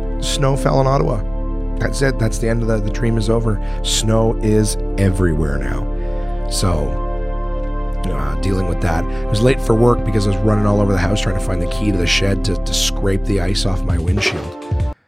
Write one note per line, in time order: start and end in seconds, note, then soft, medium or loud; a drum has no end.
0.00 2.31 D1 medium
0.00 2.29 C4 medium
0.00 2.29 E4 medium
0.00 8.07 A4 medium
0.00 2.29 C5 medium
2.33 8.10 D1 medium
2.33 8.07 D4 medium
2.33 8.07 F4 medium
2.33 13.85 C5 medium
8.11 13.88 D1 medium
8.11 13.85 C4 medium
8.11 13.85 E4 medium
8.11 13.85 G4 medium
13.89 14.93 D4 medium
13.89 14.93 F4 medium
13.89 14.93 A4 medium
13.89 14.93 C5 medium
13.89 kick loud
13.89 closed hi-hat medium
13.99 closed hi-hat soft
14.08 kick medium
14.08 closed hi-hat medium
14.17 snare soft
14.26 snare loud
14.26 closed hi-hat medium
14.35 snare soft
14.44 closed hi-hat medium
14.62 closed hi-hat medium
14.71 kick medium
14.80 kick medium
14.80 closed hi-hat medium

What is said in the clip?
snow fell in Ottawa. That's it. That's the end of the the dream is over. Snow is everywhere now. So uh, dealing with that. I was late for work because I was running all over the house trying to find the key to the shed to, to scrape the ice off my windshield.